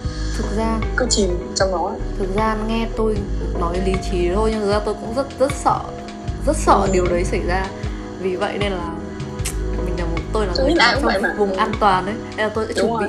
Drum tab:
HH |----------------|x--xx--xx--xx--x|x--xx--xx--xx--x|x--xx--xx--xx--x|
SD |----r-------r---|----r-------r---|----r-------r---|----r-------r---|
CG |----------------|-------------O--|---O-O---------O|-------------O--|
BD |o---o---o---o---|o---o---o---o---|o---o---o---o---|o---o---o---o---|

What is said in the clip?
thực ra cứ chìm trong nó. thực ra nghe tôi nói lý trí thôi nhưng thực ra tôi cũng rất rất sợ rất sợ ừ. điều đấy xảy ra vì vậy nên là mình là một tôi là tôi người trong vùng ừ. an toàn đấy nên là tôi sẽ Đúng chuẩn rồi.